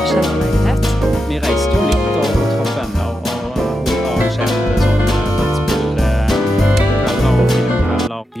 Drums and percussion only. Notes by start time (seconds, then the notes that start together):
0.22 snare, closed hi-hat
0.41 open hi-hat
0.52 open hi-hat
0.83 snare, closed hi-hat
1.02 open hi-hat
1.13 open hi-hat
1.43 snare, closed hi-hat
1.73 open hi-hat
1.92 kick, ride
2.22 snare, open hi-hat
2.34 open hi-hat
2.64 snare, closed hi-hat
2.83 open hi-hat
2.95 open hi-hat
3.25 snare, closed hi-hat
3.56 open hi-hat
3.86 snare, closed hi-hat
4.05 open hi-hat
4.16 open hi-hat
4.46 snare, closed hi-hat
4.77 open hi-hat
5.07 snare, closed hi-hat
5.25 open hi-hat
5.38 open hi-hat
5.68 snare, closed hi-hat
5.98 open hi-hat
6.28 snare, closed hi-hat
6.47 open hi-hat
6.58 open hi-hat
6.77 kick, ride
7.06 snare, open hi-hat
7.19 open hi-hat
7.49 snare, closed hi-hat
7.98 snare